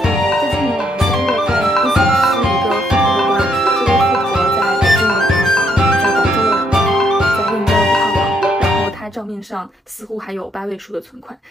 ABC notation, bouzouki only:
X:1
M:2/4
L:1/8
Q:"Swing" 1/4=126
K:Gdor
V:1 name="Bouzouki"
[G,,D,B,D]2 [G,,D,B,D] [D,B,D] | [G,,D,B,D]2 [G,,D,B,D]2 | [A,,F,CF]2 [A,,F,CF] [F,CF] | [G,,E,CG]2 [G,,E,CG] [E,CG] |
[A,,F,CG]2 [A,,F,CG]2 | [C,F,A,F]2 [C,F,A,F]2 | [G,,E,CG]2 [G,,E,CG]2 | [C,F,A,G]2 [C,F,A,G]2 |
[B,,D,DG]2 [B,,D,DG] [D,DG] | [B,,D,DG] z3 |]